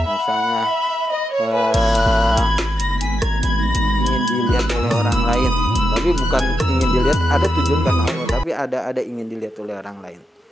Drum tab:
CC |----------------|x---------------|----------------|----------------|
HH |----------------|x-x---x-x-x-x-x-|x--x--x-x---x-o-|x-x---x-x-x-x-x-|
CP |----------------|--------x-------|------------x---|--------x-------|
SD |----------------|--------o-----r-|-----------oo-r-|--------o-----r-|

CC |----------------|
HH |x--x--x-x---x-x-|
CP |------------x---|
SD |------r-----o-r-|